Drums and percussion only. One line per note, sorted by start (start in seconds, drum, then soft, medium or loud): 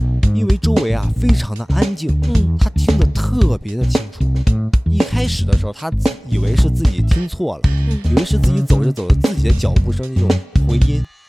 0.23 kick medium
0.23 closed hi-hat medium
0.49 kick medium
0.49 closed hi-hat medium
0.76 snare loud
0.76 closed hi-hat medium
1.03 closed hi-hat medium
1.29 kick loud
1.29 closed hi-hat medium
1.56 closed hi-hat medium
1.69 snare soft
1.82 snare medium
1.82 closed hi-hat medium
2.08 closed hi-hat medium
2.22 snare soft
2.35 kick medium
2.35 closed hi-hat medium
2.61 kick medium
2.61 closed hi-hat medium
2.88 snare loud
2.88 closed hi-hat medium
3.02 kick loud
3.15 closed hi-hat medium
3.41 kick loud
3.41 closed hi-hat medium
3.68 closed hi-hat medium
3.82 snare soft
3.95 snare loud
3.95 closed hi-hat loud
4.21 closed hi-hat medium
4.35 snare soft
4.47 kick medium
4.47 closed hi-hat medium
4.73 kick medium
4.73 closed hi-hat medium
5.00 snare loud
5.00 closed hi-hat medium
5.26 closed hi-hat medium
5.53 kick loud
5.53 closed hi-hat medium
5.79 closed hi-hat medium
6.05 snare loud
6.05 closed hi-hat loud
6.32 open hi-hat medium
6.46 snare soft
6.58 kick medium
6.58 closed hi-hat medium
6.85 kick medium
6.85 snare soft
6.85 closed hi-hat medium
7.11 kick loud
7.11 crash medium
7.64 kick loud
7.64 crash medium
7.77 closed hi-hat soft
7.91 closed hi-hat medium
8.04 snare soft
8.04 closed hi-hat medium
8.17 snare loud
8.30 closed hi-hat soft
8.43 kick medium
8.43 closed hi-hat medium
8.57 closed hi-hat medium
8.70 kick medium
8.70 closed hi-hat medium
8.83 closed hi-hat soft
8.97 snare soft
8.97 closed hi-hat medium
9.09 kick medium
9.09 closed hi-hat soft
9.24 snare loud
9.37 closed hi-hat soft
9.50 kick medium
9.50 open hi-hat medium
9.63 closed hi-hat soft
9.76 kick loud
9.76 closed hi-hat medium
9.89 closed hi-hat soft
10.03 closed hi-hat medium
10.16 snare soft
10.16 closed hi-hat medium
10.30 snare medium
10.55 kick medium
10.55 closed hi-hat medium
10.69 snare soft
10.69 closed hi-hat medium
10.81 kick medium
10.81 closed hi-hat medium
10.95 closed hi-hat soft